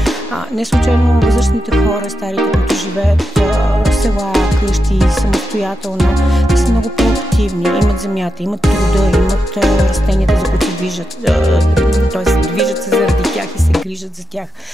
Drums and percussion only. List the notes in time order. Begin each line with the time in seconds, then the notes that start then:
0.06 snare, closed hi-hat
0.72 kick, closed hi-hat
1.22 kick
1.38 closed hi-hat
2.04 closed hi-hat
2.54 kick, cross-stick
2.70 snare, closed hi-hat
3.20 snare
3.36 kick, closed hi-hat, maracas
3.53 maracas
3.85 kick, maracas
4.02 closed hi-hat, maracas
4.19 maracas
4.35 snare, maracas
4.51 kick, maracas
4.68 closed hi-hat, maracas
4.84 maracas
5.00 kick, maracas
5.17 cross-stick, maracas
5.34 snare, closed hi-hat, maracas
5.50 maracas
5.83 maracas
6.00 kick, closed hi-hat, maracas
6.17 maracas
6.49 kick, maracas
6.66 closed hi-hat, maracas
6.83 maracas
6.99 snare, maracas
7.15 maracas
7.32 kick, closed hi-hat, maracas
7.48 maracas
7.65 maracas
7.81 kick, maracas
8.64 kick, closed hi-hat, crash, maracas
8.80 maracas
8.97 maracas
9.13 kick, maracas
9.29 closed hi-hat, maracas
9.47 maracas
9.62 snare
9.79 kick, maracas
9.95 closed hi-hat, maracas
10.12 maracas
10.29 kick
10.45 cross-stick, maracas
10.61 snare, closed hi-hat, maracas
10.78 maracas
11.11 maracas
11.27 kick, closed hi-hat, maracas
11.44 maracas
11.61 maracas
11.77 kick, maracas
11.93 closed hi-hat, maracas
12.10 maracas
12.43 maracas
12.59 closed hi-hat, maracas
12.76 maracas
13.08 kick, cross-stick, maracas
13.25 snare, closed hi-hat, maracas
13.42 maracas
13.74 snare, high timbale, maracas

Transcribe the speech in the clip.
А, не случайно възрастните хора, старите, които живеят а, села, къщи, самостоятелно, те са много по-активни, имат земята, имат труда, имат а, растенията, за които се движат, т.е. движат се заради тях и се грижат за тях.